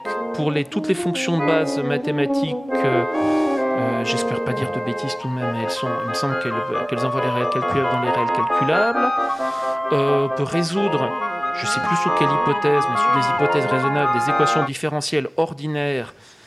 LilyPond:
<<
  \new Staff \with { instrumentName = "Flute" } { \time 3/4 \key f \minor \tempo 4 = 135 f''8 r2 r8 | f''8 r2 r8 | f''4 g''4 e''4 | f''4 ees''16 f''8 g''16 aes''8 bes''8 |
aes''16 bes''8 c'''16 des'''8 ees'''8 f'''8 c'''8 | d'''8 des'''8 ces'''8 d'''8 des'''8 ces'''8 | bes''16 c'''8 des'''16 ees'''8 f'''8 ees'''8. des'''16 | c'''2 r4 |
aes''16 bes''8 c'''16 des'''8 ees'''8 f'''8 c'''8 | d'''8 des'''8 ces'''8 d'''8 des'''8 ces'''8 | aes''16 bes''8 c'''16 des'''8 ees'''16 f'''16 ees'''8. des'''16 | }
  \new Staff \with { instrumentName = "Clarinet" } { \time 3/4 \key f \minor aes'8 r2 r8 | aes'8 r2 r8 | aes'4 g'4 g'4 | aes'4 aes'4. r8 |
c''2. | d''2 f''4 | bes''4 aes''4 g''4 | e''2~ e''8 r8 |
r4 f''4 aes''4 | bes''4 aes''4 f''4~ | f''4 aes''4 g''4 | }
  \new Staff \with { instrumentName = "Oboe" } { \time 3/4 \key f \minor c''8 r2 r8 | ces''8 r2 r8 | c''4 des''4 c''4 | c''4 c''4. r8 |
aes'8 aes'8 aes'8 aes'8 aes'8 aes'8 | aes'8 aes'8 aes'8 aes'8 aes'8 aes'8 | aes'8 aes'8 aes'8 aes'8 g'8 g'8 | g'8 g'8 g'8 g'8 g'8 g'8 |
aes'2.~ | aes'2. | f'2. | }
  \new Staff \with { instrumentName = "French horn" } { \time 3/4 \key f \minor aes16 bes8 c'16 des'8 ees'8 f'8 c'8 | d'8 des'8 ces'8 d'8 des'8 ces'8 | c'8 f'8 ees'8. des'16 c'8. bes16 | bes4 aes4 r4 |
c'8 c'8 c'8 c'8 c'8 c'8 | ces'8 ces'8 ces'8 ces'8 ces'8 ces'8 | c'8 c'8 c'8 c'8 des'8 des'8 | c'8 c'8 c'8 c'8 c'8 c'8 |
c16 f16 aes16 c'16 aes16 f16 c16 f16 aes16 c'16 aes16 f16 | d16 f16 aes16 ces'16 aes16 f16 d16 f16 aes16 ces'16 aes16 f16 | c16 f16 aes16 c'16 aes16 f16 c16 f16 des16 f16 bes16 des'16 | }
  \new Staff \with { instrumentName = "Bassoon" } { \clef bass \time 3/4 \key f \minor f,4 r2 | f,4 r2 | f,4 bes,4 c4 | f,2~ f,8 r8 |
f,8 f,8 f,8 f,8 f,8 f,8 | f,8 f,8 f,8 f,8 f,8 f,8 | f,8 f,8 f,8 f,8 bes,8 bes,8 | c8 c8 c8 c8 c8 c8 |
f,4 r2 | f,4 r2 | f,4 r4 bes,4 | }
>>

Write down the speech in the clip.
pour toutes les fonctions de base mathématiques, euh, j'espère pas dire de bêtises tout de même, mais elles sont, il me semble qu'elles envoient les réels calculables dans les réels calculables. Euh, on peut résoudre, je sais plus sous quelle hypothèse, mais sous des hypothèses raisonnables, des équations différentielles ordinaires.